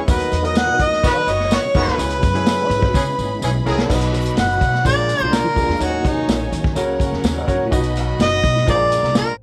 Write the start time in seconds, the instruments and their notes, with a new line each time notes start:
Already playing: tonewheel organ B3
0.07 upright bass D#2, upright piano D#3 B3 D#4 F#4 A#4, tonewheel organ F#3 D#4, harmonica B4, violin section D#5 D#6, kick, closed hi-hat, tambourine
0.20 closed hi-hat
0.32 upright bass E2, closed hi-hat, tambourine
0.42 upright piano B3 D#4 F#4 A#4, closed hi-hat
0.46 harmonica D#5
0.55 harmonica F#5, snare, closed hi-hat, tambourine
0.79 upright bass D#2, harmonica D#5, kick, closed hi-hat, tambourine
0.93 snare
1.03 upright bass D#3, horn section D#3 B3 F#4, kick, closed hi-hat, tambourine
1.08 harmonica B4
1.27 upright bass F#1, horn section D#3 B3 F#4, violin section C#5 C#6, harmonica D#5, closed hi-hat, tambourine
1.40 snare
1.51 horn section D#3 B3 F#4, harmonica C#5, snare, closed hi-hat, tambourine
1.75 upright bass F#1, horn section C#3 B3 F#4, upright piano B3 D#4 F#4 A#4, harmonica B4, kick, open hi-hat, tambourine
1.87 upright bass D2, snare
1.98 upright bass C#2, upright piano C#3 C#4 E4 G#4 B4, tonewheel organ G#3 C#4 E4, violin section B4 B5, closed hi-hat, tambourine
2.10 closed hi-hat
2.23 upright bass F#2, kick, closed hi-hat, tambourine
2.33 upright piano C#4 E4 G#4 B4, closed hi-hat
2.46 snare, closed hi-hat, tambourine
2.70 upright bass G#2, closed hi-hat, tambourine
2.82 kick, snare
2.94 upright bass C#3, horn section E3 C#4 G#4, kick, tambourine
3.18 upright bass G#1, horn section E3 C#4 G#4, tambourine
3.42 upright bass B1, horn section E3 C#4 G#4, tambourine
3.65 upright bass C2, horn section D#3 B3 G#4, upright piano C#4 E4 G#4 A#4, tambourine
3.79 snare
3.89 upright bass B1, upright piano B2 B3 D#4 F#4 B4, tonewheel organ F#3 B3 D#4 F#4, violin section F#4 D#5 B5, kick, crash, tambourine
4.01 closed hi-hat
4.14 closed hi-hat, tambourine
4.25 closed hi-hat
4.37 upright bass F#1, harmonica F#5, snare, closed hi-hat, tambourine
4.61 upright bass B2, kick, closed hi-hat, tambourine
4.74 snare
4.84 upright bass A#1, upright piano A#2 D4 F4 G#4 A#4, tonewheel organ G#3 A#3 D4 F4, violin section F4 D5 A#5, harmonica D5, kick, closed hi-hat, tambourine
5.09 closed hi-hat, tambourine
5.20 upright bass C2, harmonica C5
5.33 harmonica A#4, snare, closed hi-hat, tambourine
5.55 upright bass D2, upright piano D4 F4 G#4 A#4, kick, open hi-hat, tambourine
5.68 upright bass E2, snare
5.80 upright bass D#2, upright piano D#3 D#4 F#4 A#4 C#5, tonewheel organ F#3 C#4 D#4, violin section D#4 C#5 G#5, harmonica F#4, closed hi-hat, tambourine
6.05 harmonica D#4, kick, closed hi-hat, tambourine
6.28 upright bass A#1, snare, closed hi-hat, tambourine
6.52 upright bass D#3, closed hi-hat, tambourine
6.64 kick, snare
6.75 upright bass C#2, upright piano C#3 C#4 F#4 A#4 C#5, tonewheel organ F#3 F#4, violin section C#4 A#4 F#5, closed hi-hat, tambourine
7.00 kick, closed hi-hat, tambourine
7.12 upright bass E2, snare
7.23 upright bass D#2, snare, closed hi-hat, tambourine
7.47 upright bass C#2, upright piano C#4 F#4 A#4 C#5, kick, closed hi-hat, tambourine
7.71 upright bass B1, upright piano B2 D#4 F#4 B4 D#5, tonewheel organ B3 D#4, violin section F#4 D#5 B5, kick, closed hi-hat, tambourine
7.83 closed hi-hat
7.96 closed hi-hat, tambourine
8.19 upright bass F#1, harmonica D#5, snare, closed hi-hat, tambourine
8.44 upright bass B2, kick, closed hi-hat, tambourine
8.57 snare
8.66 upright bass A#1, upright piano A#2 F4 G#4 A#4 C5, tonewheel organ G#3 A#3 D4 F4, violin section F4 D5 A#5, harmonica D5, kick, closed hi-hat, tambourine
8.73 upright piano D5
8.92 closed hi-hat, tambourine
9.03 upright bass C2, snare
9.15 harmonica A#4, snare, closed hi-hat, tambourine